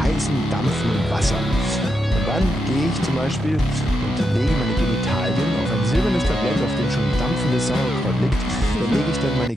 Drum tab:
HH |o-o-o-o-o-o-o-o-|o-o-o-o-o-o-o-o-|o-o-o-o-o-o-o-o-|o-o-o-o-o-o-o-o-|
SD |----o----o--o---|----o-------o---|----o-------o---|----o----o--o---|
BD |o-------o-o---o-|o-------o-o---o-|o-------o-o-----|o-------o-o-----|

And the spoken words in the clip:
heißem, dampfenden Wasser. Und dann gehe ich zum Beispiel und lege meine Genitalien auf ein silbernes Tablett, auf dem schon dampfendes Sauerkraut liegt. Da lege ich dann meine